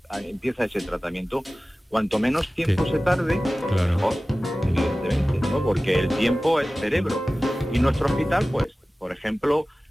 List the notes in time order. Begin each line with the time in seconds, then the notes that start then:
0.13 closed hi-hat
0.79 closed hi-hat
1.45 closed hi-hat
2.12 closed hi-hat
2.78 A1 G3 C#4 F#4 B4, kick, closed hi-hat
3.11 muted clean electric guitar stroke, kick, closed hi-hat
3.29 A1 G3 C#4 F#4 B4, kick, closed hi-hat
3.44 muted clean electric guitar stroke, snare, closed hi-hat
3.62 G3 C#4 F#4 B4
3.77 muted clean electric guitar stroke, closed hi-hat
3.95 muted clean electric guitar stroke, snare
4.10 muted clean electric guitar stroke, muted fingered electric bass stroke, closed hi-hat
4.29 A2, muted clean electric guitar stroke, kick
4.43 G3 C#4 F#4 B4, closed hi-hat
4.63 A1, muted clean electric guitar stroke, kick
4.76 G3 C#4 F#4 B4, snare, closed hi-hat
5.10 C#2, muted clean electric guitar stroke, snare, closed hi-hat
5.28 F#1, muted clean electric guitar stroke, kick
5.42 G1 C4 F4 A4 C5, closed hi-hat
5.76 muted clean electric guitar stroke, kick, closed hi-hat
5.94 G1 C4 F4 A4 C5, kick
6.08 muted clean electric guitar stroke, snare, closed hi-hat
6.27 C4 F4 A4 C5
6.43 muted clean electric guitar stroke, closed hi-hat
6.61 muted clean electric guitar stroke, snare
6.76 muted clean electric guitar stroke, muted fingered electric bass stroke, closed hi-hat
6.95 G2, muted clean electric guitar stroke
7.09 C4 F4 A4 C5, closed hi-hat
7.27 A1, muted clean electric guitar stroke, kick
7.42 C4 F4 A4 C5, snare, closed hi-hat
7.61 kick
7.75 D2, muted clean electric guitar stroke, kick, snare, closed hi-hat
7.93 G#1, muted clean electric guitar stroke, closed hi-hat
8.08 A1 G3 C#4 F#4 B4, kick, closed hi-hat
8.41 muted clean electric guitar stroke, kick, closed hi-hat
8.60 A1 B4, kick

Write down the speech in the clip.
a- empieza ese tratamiento. Cuanto menos tiempo se tarde, Claro. mejor, evidentemente, ¿no? Porque el tiempo es cerebro. Y nuestro hospital, pues, por ejemplo,